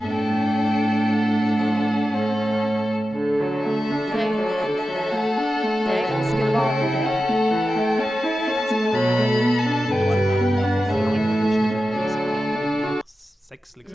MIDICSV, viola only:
0, 0, Header, 1, 2, 480
1, 0, Start_track
1, 0, Key_signature, 2, "major"
1, 0, Tempo, 1016949
1, 51, Time_signature, 3, 2, 24, 8
1, 1491, Tempo, 980392
1, 2451, Tempo, 953895
1, 4851, Tempo, 996678
1, 5331, Tempo, 1102941
1, 6258, End_track
2, 0, Start_track
2, 0, Title_t, "Viola"
2, 0, Program_c, 0, 41
2, 0, Note_on_c, 0, 59, 36
2, 51, Note_off_c, 0, 59, 0
2, 54, Note_on_c, 0, 62, 39
2, 1012, Note_on_c, 0, 61, 34
2, 1019, Note_off_c, 0, 62, 0
2, 1393, Note_off_c, 0, 61, 0
2, 1490, Note_on_c, 0, 50, 37
2, 1613, Note_on_c, 0, 54, 32
2, 1620, Note_off_c, 0, 50, 0
2, 1736, Note_on_c, 0, 57, 33
2, 1744, Note_off_c, 0, 54, 0
2, 1858, Note_on_c, 0, 62, 35
2, 1865, Note_off_c, 0, 57, 0
2, 1967, Note_on_c, 0, 57, 30
2, 1975, Note_off_c, 0, 62, 0
2, 2090, Note_on_c, 0, 54, 33
2, 2097, Note_off_c, 0, 57, 0
2, 2213, Note_on_c, 0, 50, 32
2, 2221, Note_off_c, 0, 54, 0
2, 2333, Note_on_c, 0, 54, 35
2, 2340, Note_off_c, 0, 50, 0
2, 2451, Note_on_c, 0, 57, 36
2, 2459, Note_off_c, 0, 54, 0
2, 2580, Note_on_c, 0, 62, 39
2, 2588, Note_off_c, 0, 57, 0
2, 2708, Note_on_c, 0, 57, 37
2, 2716, Note_off_c, 0, 62, 0
2, 2823, Note_on_c, 0, 54, 43
2, 2831, Note_off_c, 0, 57, 0
2, 2941, Note_off_c, 0, 54, 0
2, 2943, Note_on_c, 0, 52, 42
2, 3054, Note_on_c, 0, 57, 40
2, 3062, Note_off_c, 0, 52, 0
2, 3183, Note_on_c, 0, 61, 41
2, 3191, Note_off_c, 0, 57, 0
2, 3301, Note_on_c, 0, 64, 45
2, 3309, Note_off_c, 0, 61, 0
2, 3425, Note_on_c, 0, 61, 43
2, 3433, Note_off_c, 0, 64, 0
2, 3541, Note_on_c, 0, 57, 45
2, 3549, Note_off_c, 0, 61, 0
2, 3653, Note_on_c, 0, 52, 41
2, 3661, Note_off_c, 0, 57, 0
2, 3778, Note_on_c, 0, 57, 45
2, 3785, Note_off_c, 0, 52, 0
2, 3893, Note_on_c, 0, 61, 48
2, 3900, Note_off_c, 0, 57, 0
2, 4018, Note_on_c, 0, 64, 43
2, 4025, Note_off_c, 0, 61, 0
2, 4138, Note_on_c, 0, 61, 41
2, 4146, Note_off_c, 0, 64, 0
2, 4254, Note_on_c, 0, 57, 44
2, 4261, Note_off_c, 0, 61, 0
2, 4370, Note_off_c, 0, 57, 0
2, 4373, Note_on_c, 0, 54, 49
2, 4495, Note_on_c, 0, 57, 41
2, 4503, Note_off_c, 0, 54, 0
2, 4612, Note_on_c, 0, 59, 40
2, 4619, Note_off_c, 0, 57, 0
2, 4734, Note_on_c, 0, 62, 44
2, 4741, Note_off_c, 0, 59, 0
2, 4846, Note_off_c, 0, 62, 0
2, 4849, Note_on_c, 0, 50, 40
2, 4972, Note_on_c, 0, 55, 39
2, 4979, Note_off_c, 0, 50, 0
2, 5094, Note_on_c, 0, 59, 35
2, 5101, Note_off_c, 0, 55, 0
2, 5208, Note_on_c, 0, 62, 38
2, 5215, Note_off_c, 0, 59, 0
2, 5331, Note_off_c, 0, 62, 0
2, 5334, Note_on_c, 0, 49, 34
2, 5447, Note_on_c, 0, 52, 31
2, 5453, Note_off_c, 0, 49, 0
2, 5565, Note_on_c, 0, 57, 30
2, 5571, Note_off_c, 0, 52, 0
2, 5685, Note_on_c, 0, 61, 29
2, 5692, Note_off_c, 0, 57, 0
2, 5806, Note_off_c, 0, 61, 0
2, 5808, Note_on_c, 0, 54, 32
2, 5929, Note_on_c, 0, 57, 26
2, 5936, Note_off_c, 0, 54, 0
2, 6056, Note_on_c, 0, 62, 26
2, 6063, Note_off_c, 0, 57, 0
2, 6178, Note_on_c, 0, 66, 27
2, 6184, Note_off_c, 0, 62, 0
2, 6258, Note_off_c, 0, 66, 0
2, 6258, End_track
0, 0, End_of_file